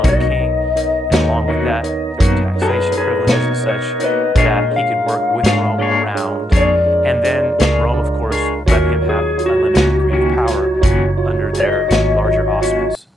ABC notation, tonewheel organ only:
X:1
M:12/8
L:1/8
Q:3/8=56
K:Ebm
V:1 name="Tonewheel organ"
[=B,^D^d]12 | [A,FB]12 | [G,Ed]12 |]